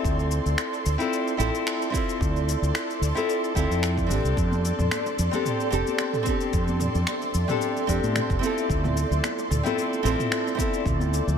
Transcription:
Already playing: C4 E4 F4 A4 D5 C6
0.04 D2, kick, shaker
0.19 shaker
0.31 shaker
0.46 D2, shaker
0.58 finger snap, shaker
0.74 shaker
0.86 D2, shaker
0.98 C4 E4 F4 A4, shaker
1.13 shaker
1.28 shaker
1.37 A1 C4 E4 F4 A4, shaker
1.55 shaker
1.67 finger snap, shaker
1.82 shaker
1.90 C4 E4, kick
1.94 F4 A4, shaker
2.09 shaker
2.21 D2, kick, shaker
2.36 shaker
2.49 shaker
2.62 D2, shaker
2.75 finger snap, shaker
2.90 shaker
3.01 D2, shaker
3.14 C4 E4 F4 A4, shaker
3.29 shaker
3.44 shaker
3.55 D2 C4 E4 F4 A4, kick, shaker
3.70 F2, shaker
3.83 finger snap, shaker
3.98 kick, shaker
4.07 A1 C4 D4
4.11 G4 A4, shaker
4.24 C2, shaker
4.37 F2 C6, kick, shaker
4.52 high conga, shaker
4.65 shaker
4.79 F2, mid tom, low conga, shaker
4.91 finger snap, high conga, shaker
5.06 high bongo, shaker
5.19 F2, shaker
5.31 C4 D4 G4 A4, high bongo, high conga, low conga, shaker
5.45 mid tom, shaker
5.60 shaker
5.71 F1 C4 D4 G4 A4, shaker
5.87 high conga, shaker
5.98 finger snap, high bongo, shaker
6.13 mid tom, shaker
6.23 C4 D4, kick, high conga, shaker
6.28 G4 A4
6.41 shaker
6.53 F2 E5, kick, shaker
6.68 high conga, shaker
6.80 mid tom, shaker
6.95 F2, low conga, shaker
7.07 finger snap, high conga, shaker
7.22 shaker
7.34 F2, shaker
7.48 C4 D4 G4 A4, mid tom, high conga, low conga, shaker
7.61 shaker
7.77 shaker
7.87 F2 C4 D4 G4 A4, kick, shaker
8.03 A2, high conga, shaker
8.16 finger snap, mid tom, shaker
8.30 F1, kick, shaker
8.39 C4 E4, high conga
8.43 F4 A4, shaker
8.58 shaker
8.70 D2, kick, shaker
8.84 mid tom, high conga, shaker
8.97 shaker
9.11 D2, low conga, shaker
9.24 finger snap, high conga, shaker
9.38 high bongo, shaker
9.51 D2, mid tom, shaker
9.63 C4 E4 F4 A4, high bongo, high conga, low conga, shaker
9.78 shaker
9.93 shaker
10.03 A1 C4 E4 F4 A4, shaker
10.18 mid tom, high conga, shaker
10.32 finger snap, high bongo, shaker
10.47 shaker
10.55 C4 E4 F4, kick, high conga
10.60 A4, shaker
10.74 shaker
10.86 D2, kick, mid tom, shaker
11.00 high conga, shaker
11.14 shaker
11.27 D2, low conga, shaker

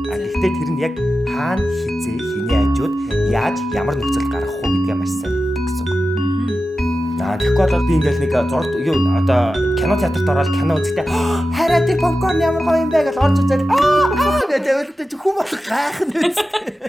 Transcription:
Already playing: C#2
0.05 G#4
0.35 E2 B3
0.96 B1 G#4
1.27 B3
1.57 E2 G#4
1.88 B3
2.19 F#4
2.49 C#2 C#4
3.11 G#1 G#4
3.42 B3
3.72 C#2 G#4
4.02 C#4
4.33 G#4
4.64 F#2 C#4
5.25 C#2 F#4
5.56 B3
5.87 F#2 F#4
6.17 C#4
6.48 G#4
6.78 E2 B3
7.40 B1 G#4
7.70 B3
8.01 E2 G#4
8.32 B3
8.62 G#4
8.93 F#2 C#4
9.54 C#2 F#4
9.85 B3
10.15 F#2 F#4
10.46 C#4
10.76 G#4
11.07 E2 B3
11.68 B1 G#4
11.99 B3
12.29 E2 G#4
12.60 B3
12.91 G#4
13.21 F#2 C#4
13.82 C#2 F#4
14.13 B3

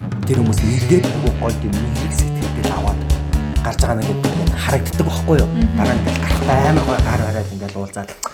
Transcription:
0.00 mid tom
0.12 mid tom
0.23 floor tom
0.34 D3, floor tom
0.46 floor tom
0.57 D2, kick, crash
0.81 B2, closed hi-hat
1.04 snare, closed hi-hat
1.15 D3
1.27 D2, kick, closed hi-hat
1.49 closed hi-hat
1.72 D2, snare, closed hi-hat
1.95 snare, closed hi-hat
2.19 D3, kick, closed hi-hat
2.41 D2, snare, closed hi-hat
2.64 snare, closed hi-hat
2.76 D2
2.87 kick, closed hi-hat
3.10 kick, snare, closed hi-hat
3.33 D2, kick, closed hi-hat
3.56 D2, kick, closed hi-hat
3.79 E2, kick, closed hi-hat
4.01 C#3, snare, closed hi-hat
4.24 snare, closed hi-hat
4.35 E3
4.47 E2, kick, closed hi-hat
4.69 closed hi-hat
4.93 E2, closed hi-hat
5.16 closed hi-hat
5.39 E3, kick, closed hi-hat
5.61 E2, kick
5.85 snare
5.96 E2
6.07 snare
6.30 kick, snare
6.42 snare
6.53 E2, mid tom
6.64 snare
6.76 C#2, snare
6.88 snare
6.99 D2, kick, floor tom, open hi-hat

